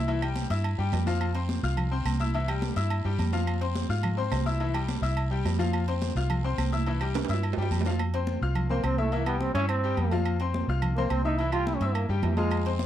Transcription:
Already playing: C2
0.08 E3 E4 E5, high conga, low agogo, long guiro
0.22 G3 G4 G5, low agogo, claves
0.36 high conga, short guiro
0.50 G2 E4 E5 E6, high conga, low agogo, short guiro
0.64 high conga, low agogo, long guiro, claves
0.78 G2 G3 G4 G5, high conga
0.92 F2, high conga, low timbale, low agogo, short guiro
1.06 F3 F4 F5, high conga, low agogo, short guiro
1.20 high conga, low agogo, claves
1.35 C4 C5 C6, high conga, low agogo
1.49 high conga, short guiro
1.63 C2 F4 F5 F6, high conga, short guiro
1.77 high conga, low conga, low agogo, long guiro, claves
1.91 C4 C5 C6, high conga
2.05 C2, high conga, low agogo, short guiro, claves
2.20 E4 E5 E6, high conga, short guiro
2.34 E3 E4 E5, low agogo
2.48 G3 G4 G5, high conga, low agogo, claves
2.62 high conga, short guiro
2.76 G2 E4 E5 E6, high conga, low agogo, short guiro
2.90 high conga, low agogo, long guiro, claves
3.05 G2 G3 G4 G5, high conga
3.19 F2, high conga, low agogo, short guiro
3.33 F3 F4 F5, high conga, low agogo, short guiro
3.47 high conga, low agogo, long guiro, claves
3.61 C4 C5 C6, low agogo
3.75 high conga, short guiro
3.89 G#2 F4 F5 F6, high conga, short guiro
4.03 high conga, low conga, low agogo, long guiro, claves
4.17 C4 C5 C6
4.32 C2, high conga, low timbale, low agogo, short guiro, claves
4.46 E4 E5 E6, high conga, short guiro
4.60 E3 E4 E5, high conga, low agogo, long guiro
4.74 G3 G4 G5, high conga, low agogo, claves
4.89 high conga, short guiro
5.02 C2 E4 E5 E6, high conga, low agogo, short guiro
5.17 high conga, low agogo, claves
5.31 G3 G4 G5, high conga
5.45 F2, high conga, low timbale, low agogo, short guiro
5.59 F3 F4 F5, high conga, low agogo, short guiro
5.73 high conga, low agogo, long guiro, claves
5.88 C4 C5 C6, high conga, low agogo
6.02 high conga, short guiro
6.15 C2 F4 F5 F6, high conga, short guiro
6.30 high conga, low conga, low agogo, long guiro, claves
6.44 C4 C5 C6, high conga
6.58 C2, high conga, low agogo, short guiro, claves
6.72 E4 E5 E6, high conga, short guiro
6.86 E3 E4 E5, high conga, low agogo, long guiro
7.01 G3 G4 G5, high conga, low agogo, claves
7.14 high conga, high timbale, short guiro
7.25 high timbale, short guiro
7.29 G2 E4 E5 E6, high conga, low agogo
7.34 low timbale
7.43 high conga, low agogo, long guiro, claves
7.53 G2, low timbale
7.57 G3 G4 G5, high conga
7.62 low timbale
7.71 F2, high conga, low agogo, short guiro
7.81 low timbale
7.85 F3 F4 F5, high conga, low agogo, short guiro
7.90 low timbale
7.99 high conga, low agogo, claves
8.14 C4 C5 C6, high conga, low agogo
8.27 high conga
8.41 C2 F4 F5 F6, high conga
8.55 high conga, low conga, low agogo, claves
8.70 A#3 C4 C5 C6, high conga, low conga
8.84 C2 C4, high conga, low agogo, claves
8.98 A3 E4 E5 E6, high conga
9.12 E3 A#3 E4 E5, high conga, low agogo
9.26 G3 B3 G4 G5, high conga, low agogo, claves
9.41 C4, high conga
9.54 G2 C#4 E4 E5 E6, high conga, low agogo
9.69 C4, high conga, low agogo, claves
9.83 G3 G4 G5, high conga
9.97 F2, high conga, low agogo
10.11 F3 F4 F5, high conga, low agogo
10.25 high conga, low agogo, claves
10.40 C4 C5 C6, high conga, low agogo
10.54 high conga
10.68 C2 F4 F5 F6, high conga
10.82 high conga, low conga, low agogo, claves
10.96 A#3 C4 C5 C6, high conga, low conga
11.10 C2 C4, high conga, low agogo, claves
11.25 D#4 E4 E5 E6, high conga
11.38 E3 E4 E5, high conga, low agogo
11.52 G3 F4 G4 G5, high conga, low agogo, claves
11.67 E4, high conga
11.76 C#4
11.80 G2 E4 E5 E6, high conga, low agogo
11.86 C4
11.95 A#3, high conga, low agogo, claves
12.09 G2 C#3 G3 G4 G5, high conga
12.23 F2 E3, high conga, low timbale, low agogo
12.37 F3 G#3 F4 F5, high conga, low agogo
12.51 high conga, low agogo, long guiro, claves
12.66 C4 C5 C6, low agogo
12.79 high conga, short guiro

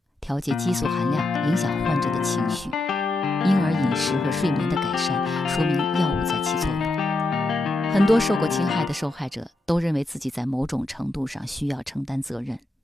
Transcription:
0.51 A#2
0.69 muted clean electric guitar stroke
0.85 F3 C5
1.18 A#2 F4
1.35 D4
1.53 A#2
1.69 F4
1.85 F3 C5
2.04 C3
2.20 A#2
2.38 A2
2.56 muted clean electric guitar stroke
2.73 D4
2.89 G3 G4
3.23 D3 D4
3.41 A#3
3.57 G2
3.75 D4
3.91 G3 A4
4.07 C3
4.25 D3
4.43 D#3
4.60 F3
4.77 A4
4.93 C4 G4
5.26 C3, muted clean electric guitar stroke
5.36 A4
5.45 F4
5.60 F3
5.79 A4
5.95 C4 A4
6.29 A4, muted clean electric guitar stroke
6.46 F4
6.62 D#3
6.81 D#4
6.98 G3 G4
7.32 A#2 D#4
7.49 A#3
7.66 D#3
7.84 D#4
8.00 G3 G4
8.17 D#3
8.34 D3
8.51 C3
8.67 A#2 F3 D4 F4 A#4

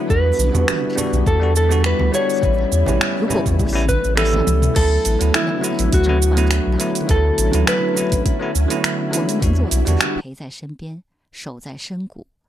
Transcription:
Already playing: D3 B3
0.08 E2 G3 B3 D4 E4 F#4 B4, kick, cabasa
0.39 B1, cabasa
0.52 E2 G3 B3 D4 F#4, high conga, low conga, cabasa
0.68 finger snap, cabasa
0.95 G3 B3 D4 F#4, high bongo, low conga, cabasa
1.13 B1, low conga, cabasa
1.26 E2 A4, kick, high conga, cabasa
1.40 G3 B3 D4 F#4
1.56 A4, cabasa
1.69 G3 B3 D4 F#4, high bongo, cabasa
1.84 B4, finger snap, cabasa
1.99 D2, high conga
2.12 G3 B3 D4 F#4 C#5, high bongo, cabasa
2.30 cabasa
2.41 A1 C#3 G3 A3 B3 C#4 E4, kick, cabasa
2.71 E2, high bongo, cabasa
2.86 A1 G3 B3 C#4 E4, high conga, low conga, cabasa
3.01 finger snap, cabasa
3.28 G3 B3 C#4 E4, high bongo, low conga, cabasa
3.46 E2, kick, low conga, cabasa
3.59 A1, kick, high conga, cabasa
3.73 G3 B3 C#4 E4
3.89 B4, kick, cabasa
4.04 A1, cabasa
4.16 G3 B3 C#4 E4 A4, finger snap, cabasa
4.33 high conga
4.47 C#2, high tom, cabasa
4.62 mid tom, cabasa
4.74 D2 D3 F#3 A3 B3 E4 A4, kick, open hi-hat, crash, cabasa
5.05 A1, open hi-hat, cabasa
5.19 D2 F#3 A3 B3 E4, open hi-hat, cabasa
5.34 E4, finger snap, open hi-hat, cabasa
5.61 F#3 A3 B3 E4, cabasa
5.79 A1, open hi-hat, cabasa
5.92 D2 F#4, kick, open hi-hat, cabasa
6.06 F#3 A3 B3 E4
6.22 cabasa
6.35 F#3 A3 B3 E4, open hi-hat, cabasa
6.51 finger snap, open hi-hat, cabasa
6.67 B1
6.78 F#3 A3 B3 E4, open hi-hat, cabasa
6.95 open hi-hat, cabasa
7.07 D2 F#3 A3 B3 C#4 E4 A4, kick, open hi-hat, cabasa
7.38 A1, open hi-hat, cabasa
7.51 D2 F#3 A3 B3 E4, open hi-hat, cabasa
7.67 B4, finger snap, open hi-hat, cabasa
7.94 F#3 A3 B3 E4, cabasa
8.12 A1, kick, open hi-hat, cabasa
8.26 kick, open hi-hat, cabasa
8.39 F#3 A3 B3 E4
8.55 D2, cabasa
8.68 F#3 A3 B3 E4, open hi-hat, cabasa
8.84 finger snap, open hi-hat, cabasa
9.11 F#3 A3 B3 E4, open hi-hat, cabasa
9.29 open hi-hat, cabasa
9.40 E2 G3 B3 D4 F#4, kick, open hi-hat, cabasa
9.71 B1, open hi-hat, cabasa
9.85 E2 G3 B3 D4 F#4, open hi-hat, cabasa
10.01 finger snap, open hi-hat, cabasa

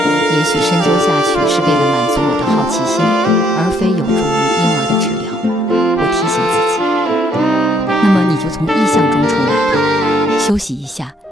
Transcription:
Already playing: A#4 F5
0.04 D3 F3 D4 F4 A4
0.20 F4 A4
0.46 D4 F4 A4
0.55 F3 A4 F5
0.60 D4 F4 A4
0.81 D3 G4 D5
0.85 F3 D4 F4 A4
1.00 D4 F4 A4
1.26 D4 F4 A4
1.35 F4 D5
1.40 F3 D4 F4 A4
1.44 E4 C5
1.49 F4 D5
1.61 F4 D5
1.65 D3 F3 D4 F4 A4
1.79 D4 F4 A4
2.07 D4 F4 A4
2.17 F3 D4 A#4
2.21 F4 A4
2.43 F3 A3 C4 F4 A4
2.47 C4 G4
2.61 C4 F4 G4
2.71 E4 C5
2.88 C4 F4 G4
2.97 A3 F4 D5
3.02 C4 F4 G4
3.24 F3 A3 C4 F4 G4 C5
3.41 C4 F4 G4
3.68 C4 F4 G4
3.81 A3 C4 F4 G4
4.05 F3 A3 C4 A4 F5
4.09 F4 G4
4.24 C4
4.50 C4 F4 G4
4.63 A3 C4 F4 G4
4.89 F3 A3 C4 F4 G4
5.05 C4 F4 G4
5.31 C4 F4 G4
5.43 A3 C4 F4 G4
5.69 F3 C4 F4 A4
5.97 E4 G4
6.22 F3 F4 A4
6.27 C4 F4 A4
6.53 F3 C4 F4 A4
6.79 D4 F4
7.05 C4 E4 A4
7.10 C4 F4
7.30 C3 G3 C4 D#4
7.35 D#4 G4
7.87 G3 C4 D#4 G4
8.13 C3 G3 C4 D#4 G4
8.67 C4 D4 D#4 G4 A4
8.92 G2 D3 G3 A#3 D4 A4
9.23 G4 A#4
9.47 G3 A#3 D4 A4 C5
9.72 G2 D3 G3 A#3 D4 G4 A4 A#4
10.02 F4 A4
10.27 G3 A#3 D4 F4 A4

